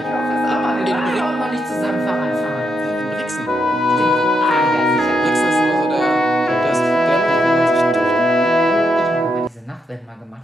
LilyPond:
<<
  \new Staff \with { instrumentName = "Flute" } { \time 6/8 \key gis \minor \tempo 4. = 38 gis''4. dis''4. | \key b \major b''4 ais''8 gis''4 fis''8 | e''4. e''4 r8 | }
  \new Staff \with { instrumentName = "Oboe" } { \time 6/8 \key gis \minor dis'8 dis'4 dis'4. | \key b \major b'4 ais'8 gis'4 fis'8 | e'4. e'4 r8 | }
  \new Staff \with { instrumentName = "Clarinet" } { \time 6/8 \key gis \minor b8 b4 b8 ais8 gis8 | \key b \major dis'2. | e'2. | }
  \new Staff \with { instrumentName = "French horn" } { \clef bass \time 6/8 \key gis \minor dis8 dis4. dis4 | \key b \major fis,16 b,16 dis16 fis16 dis16 b,16 fis,16 b,16 dis16 fis16 dis16 b,16 | gis,16 b,16 e16 gis16 e16 b,16 gis,16 b,16 e16 gis16 e16 b,16 | }
  \new Staff \with { instrumentName = "Bassoon" } { \clef bass \time 6/8 \key gis \minor gis,4. gis,4. | \key b \major b,2.~ | b,2. | }
>>